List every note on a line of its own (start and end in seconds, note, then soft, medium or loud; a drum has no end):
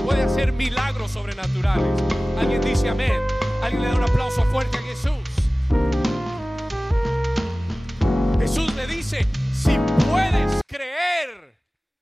0.10 0.74 F1 medium
0.10 0.36 F3 medium
0.10 0.36 G#3 medium
0.10 0.37 C4 medium
0.10 0.37 D#4 medium
0.10 0.37 G4 medium
0.10 kick loud
0.10 ride medium
0.43 kick medium
0.65 ride medium
0.77 1.28 G#1 medium
0.77 cross-stick loud
0.77 hi-hat pedal soft
0.77 ride medium
0.99 cross-stick soft
1.30 muted upright bass stroke soft
1.30 ride medium
1.42 2.05 C2 medium
1.42 ride medium
1.64 kick medium
1.75 2.39 F3 medium
1.75 2.69 G#3 medium
1.75 2.69 C4 medium
1.75 2.70 D#4 medium
1.75 2.41 G4 medium
1.79 cross-stick soft
1.98 ride medium
2.09 2.71 F1 loud
2.09 cross-stick loud
2.09 hi-hat pedal medium
2.09 ride medium
2.41 2.91 F3 medium
2.41 2.91 G3 medium
2.41 2.91 B3 medium
2.41 2.91 D4 medium
2.41 2.91 G4 medium
2.41 cross-stick soft
2.62 ride medium
2.75 3.37 G1 medium
2.75 kick loud
2.75 ride medium
3.07 3.65 C5 loud
3.07 kick medium
3.29 ride medium
3.41 3.92 G#1 medium
3.41 cross-stick loud
3.41 hi-hat pedal soft
3.41 ride medium
3.63 cross-stick soft
3.69 3.98 F3 medium
3.69 3.99 G3 medium
3.69 3.99 B3 medium
3.69 3.99 D4 medium
3.69 3.77 C5 medium
3.74 3.99 G4 medium
3.74 5.06 B4 loud
3.93 kick medium
3.93 ride soft
4.07 4.38 G1 medium
4.07 kick medium
4.07 ride medium
4.39 4.71 G#1 medium
4.39 kick medium
4.39 cross-stick soft
4.61 ride medium
4.73 5.35 B1 medium
4.73 cross-stick loud
4.73 hi-hat pedal medium
4.73 ride medium
5.04 kick medium
5.04 cross-stick soft
5.25 ride medium
5.38 6.01 C2 medium
5.38 kick loud
5.38 ride medium
5.70 6.12 D#3 medium
5.70 6.12 A#3 medium
5.70 6.12 C4 medium
5.70 6.13 D4 medium
5.70 6.13 G4 medium
5.70 5.95 A#4 medium
5.70 kick medium
5.92 6.07 G4 medium
5.92 ride medium
6.04 6.36 A#1 medium
6.04 6.40 F4 medium
6.04 snare loud
6.04 hi-hat pedal soft
6.04 ride medium
6.26 snare soft
6.37 6.69 G#1 medium
6.37 6.70 D#4 medium
6.58 ride soft
6.70 7.02 A#1 medium
6.70 6.93 G4 medium
6.70 ride medium
6.91 7.57 A#4 loud
6.91 kick medium
7.03 7.34 C2 medium
7.03 snare soft
7.24 ride medium
7.36 7.67 F2 loud
7.36 snare loud
7.36 hi-hat pedal soft
7.36 ride medium
7.68 8.00 D#1 medium
7.68 snare soft
7.89 ride medium
8.01 8.64 F#1 loud
8.01 8.51 E3 medium
8.01 8.51 G#3 medium
8.01 8.10 A3 medium
8.01 8.52 C#4 medium
8.01 8.52 F#4 medium
8.01 kick loud
8.01 ride medium
8.08 8.54 A#3 medium
8.34 kick medium
8.56 ride medium
8.67 8.99 E1 medium
8.67 snare loud
8.67 hi-hat pedal soft
8.67 ride medium
8.90 snare soft
9.00 9.32 G#1 medium
9.20 kick medium
9.20 ride medium
9.33 9.65 C2 medium
9.33 ride medium
9.65 9.98 A#1 medium
9.65 10.15 E3 medium
9.65 10.16 G#3 medium
9.65 10.16 A#3 medium
9.65 10.16 C#4 medium
9.65 10.16 D#4 medium
9.65 kick medium
9.65 snare soft
9.88 ride medium
9.99 10.30 G#1 medium
9.99 10.22 D#4 medium
9.99 snare loud
9.99 hi-hat pedal medium
9.99 ride medium
10.20 10.32 E4 medium
10.31 10.61 F#1 medium
10.31 10.61 F3 medium
10.31 10.61 G#3 medium
10.31 10.61 C4 medium
10.31 10.61 D#4 medium
10.31 10.61 G#4 medium
10.31 10.61 G5 medium
10.31 kick medium
10.31 snare soft
10.52 ride medium